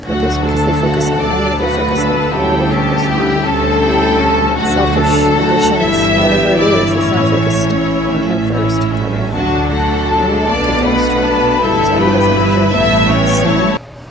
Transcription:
<<
  \new Staff \with { instrumentName = "Violin section" } { \time 6/8 \key d \major \tempo 4. = 52 fis''8 a''8 fis''8 a''8 fis''8 a''8 | g''8 a''8 g''8 a''8 g''8 a''8 | fis''8 a''8 fis''8 e''8 g''8 e''8 | cis''8 e''8 cis''8 e''8 cis''8 e''8 |
a''8 fis''8 a''8 a''8 fis''8 a''8 | e''8 g''8 e''8 a''8 g''8 a''8 | }
  \new Staff \with { instrumentName = "Violin section" } { \time 6/8 \key d \major fis'8 a'4 d''8 b'4 | a'8 g'4 a'4. | fis'8 a'4 e''4 d''8 | cis''4. r4. |
fis'8 a'4 d''8 b'4 | a'8 b'4 e''8 cis''4 | }
  \new Staff \with { instrumentName = "Viola section" } { \time 6/8 \key d \major <a fis'>8 <d' a'>8 <a fis'>8 <d' a'>8 <a fis'>8 <d' a'>8 | <e' g'>8 <cis' a'>8 <e' g'>8 <cis' a'>8 <e' g'>8 <cis' a'>8 | <a fis'>8 <d' a'>8 <a fis'>8 <g e'>8 <b g'>8 <g e'>8 | <cis' e'>8 <a cis'>8 <cis' e'>8 <a cis'>8 <cis' e'>8 <a cis'>8 |
<fis d'>8 <a fis'>8 <fis d'>8 <b d'>8 <a b>8 <b d'>8 | <g e'>8 <b g'>8 <g e'>8 <a e'>8 <b cis'>8 <a e'>8 | }
  \new Staff \with { instrumentName = "French horn section" } { \time 6/8 \key d \major <fis d'>2. | <g cis'>2. | <fis d'>4. <e e'>4.~ | <e e'>2~ <e e'>8 r8 |
<fis d'>4. <a d'>4. | <g e'>4. <g b>4. | }
  \new Staff \with { instrumentName = "Cello section" } { \clef bass \time 6/8 \key d \major d,4. d,4. | d,4. d,4. | d,4. g,4. | a,4. a,4. |
d4. b,4. | g,4. a,4. | }
  \new Staff \with { instrumentName = "Double bass section" } { \clef bass \time 6/8 \key d \major d,4. d,4. | d,4. d,4. | d,4. g,,4. | a,,4. a,,4. |
d,4. b,,4. | g,,4. a,,4. | }
>>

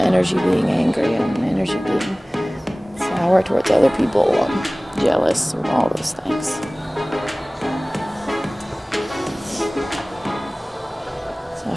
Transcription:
<<
  \new Staff \with { instrumentName = "Synth stab" } { \time 4/4 \key cis \minor \tempo 4 = 91 r8 <b dis' gis'>16 r8. <dis' gis'>16 <b dis' gis'>16 r8 <dis' gis'>16 <b dis' gis'>16 r8 <b dis' gis'>16 r16 | r8 <cis' e' gis'>16 r8. <e' gis'>16 <cis' e' gis'>16 r8 <e' gis'>16 <cis' e' gis'>16 r8 <cis' e' gis'>16 r16 | r8 <bis dis' gis'>16 r8. <dis' gis'>16 <bis dis' gis'>16 r8 <dis' gis'>16 <bis dis' gis'>16 r8 <bis dis' gis'>16 r16 | r8 <cis' e' gis'>16 r8. <e' gis'>16 <cis' e' fis'>16 r8 <e' gis'>16 <cis' e' gis'>16 r8 <cis' e' gis'>16 r16 | }
  \new Staff \with { instrumentName = "Sub bass" } { \clef bass \time 4/4 \key cis \minor gis,,8. gis,,8 r16 gis,,16 r16 gis,,8. fis,,8. gis,,8 | cis,8. cis,8 r16 cis,16 r16 cis,8. b,,8. cis,8 | gis,,8. gis,,8 r16 gis,,16 r16 gis,,8. fis,,8. gis,,8 | cis,8. cis,8 r16 cis,16 r16 cis,8. b,,8. cis,8 | }
  \new DrumStaff \with { instrumentName = "Drums" } \drummode { \time 4/4 bd8. bd16 r4 bd4 <hc sn>8 bd8 | bd8. bd16 r8 <hc sn>8 bd4 <hc sn>8 bd8 | <hh bd>8. bd16 <hh sn>4 <hh bd>8. ss16 <hc hh sn>8 bd8 | <hh bd>8. bd16 hh8 <hc sn>8 <hh bd>4 <hc hh sn>8 bd8 | }
>>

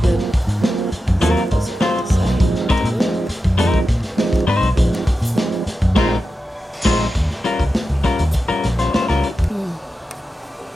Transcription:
<<
  \new Staff \with { instrumentName = "Horn section" } { \time 4/4 \key bes \dorian \tempo 4 = 101 r1 | r1 | r2 <aes f' c''>8 r4 <aes f' c''>8 | r1 | }
  \new Staff \with { instrumentName = "Clean electric guitar" } { \time 4/4 \key bes \dorian r2 <ges c' f' bes'>16 r8. <ges c' f' c''>16 r8. | r8 <aes c' ees' bes'>16 r4 r16 <aes c' ees' bes'>16 r4 r16 <aes c' ees' c''>16 r16 | r2 <aes c' ees' bes'>8 r4 <aes c' ees' c''>8 | r8 <g des' f' bes'>16 r8. <g des' f' bes'>16 r8 <g des' f' bes'>16 r16 <g des' f' c''>16 <g des' f' c''>16 <g des' f' bes'>16 r8 | }
  \new Staff \with { instrumentName = "Tonewheel organ" } { \time 4/4 \key bes \dorian r2 r8 <ees' bes' c''>16 bes'16 <c' aes' c''>16 <aes f'>16 <bes ges'>16 <ges ees'>16~ | <ges ees'>16 r2. r8. | r1 | r1 | }
  \new Staff \with { instrumentName = "Tonewheel organ" } { \time 4/4 \key bes \dorian <ges bes c' f'>8 r8 <ges bes c' f'>8 r8 <ges bes c' f'>8 r4. | <f aes c' ees'>8 r8 <f aes c' ees'>8 r8 <f aes c' ees'>8 r8 <f aes c' ees'>8 r8 | <f aes c' ees'>8 r8 <f aes c' ees'>8 r8 <f aes c' ees'>8 r4 <f aes c' ees'>8 | r1 | }
  \new Staff \with { instrumentName = "Fingered electric bass" } { \clef bass \time 4/4 \key bes \dorian aes,,16 r8 aes,16 r8. ges,16 ees,16 r16 aes,16 r8. ges,16 ces,16 | bes,,16 r8 bes,16 r8. ges,16 f,16 r16 bes,16 r8. aes,16 ces,16 | bes,,16 r8 bes,16 r8. ges,16 bes,,8 r4 bes,,8 | ees,16 r8 des,16 r16 des,16 r16 ees,16 r8 bes,,8 r16 des,16 r16 fes,16 | }
  \new DrumStaff \with { instrumentName = "Drums" } \drummode { \time 4/4 <hh bd>16 <hh sn>16 <hh bd>16 hh16 sn16 hh16 hh16 <hh bd>16 hh16 hh16 <hh bd>16 <hh sn>16 sn16 hh16 <hho bd sn>16 <hh sn>16 | <hh bd>16 <hh sn>16 <hh bd>16 hh16 sn16 hh16 <hh sn>16 <hh bd>16 hh16 <hh bd>16 <hh bd sn>16 <hh sn>16 sn16 <hh bd sn>16 hho16 hh16 | <hh bd>16 <hh sn>16 <hh bd>16 hh16 sn16 hh16 <hh sn>16 <hh bd>16 <cymc bd sn>4 r8 <cymc bd sn>8 | <hh bd>16 sn16 hh16 <hh bd>16 sn16 hh16 <hh bd sn>16 hh16 <hh bd>16 hh16 <hh sn>16 <hh sn>16 sn16 <hh sn>16 hh16 <hh bd>16 | }
>>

